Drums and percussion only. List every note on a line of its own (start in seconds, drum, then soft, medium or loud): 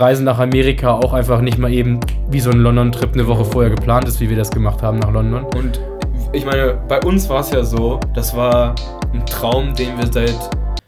0.52 kick loud
1.02 kick loud
1.52 kick loud
2.02 kick loud
2.52 kick loud
3.02 kick loud
3.52 kick loud
3.77 kick medium
4.02 kick loud
4.52 kick loud
5.02 kick loud
5.52 kick loud
6.02 kick loud
6.52 kick loud
7.02 kick loud
7.52 kick loud
7.77 kick medium
8.02 kick loud
8.52 kick loud
8.77 open hi-hat medium
9.02 kick loud
9.27 open hi-hat medium
9.52 kick loud
9.77 open hi-hat loud
10.02 kick loud
10.27 open hi-hat medium
10.52 kick loud